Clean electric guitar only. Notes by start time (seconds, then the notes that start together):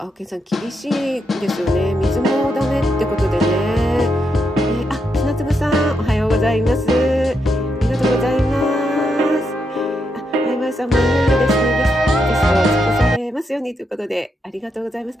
2.25 D#4 G#4 C5
3.41 D#4 G#4 C5
4.56 D#4 G#4 C5
5.72 D#4 G#4 C5
6.88 D#4 G4 C5
8.04 D#4 G4 C5
9.19 D#4 G4 C5
10.34 D#4 G4 C5
11.49 D#4 G#4 C5
12.64 D#4 G#4 C5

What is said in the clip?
青木さん、厳しいですよね。水もダメってことでね。ねあ、砂粒さん、おはようございます。ありがとうございます。あ、まいまいさんもいよいよですね。ベスベストを尽くされますようにということで、ありがとうございます。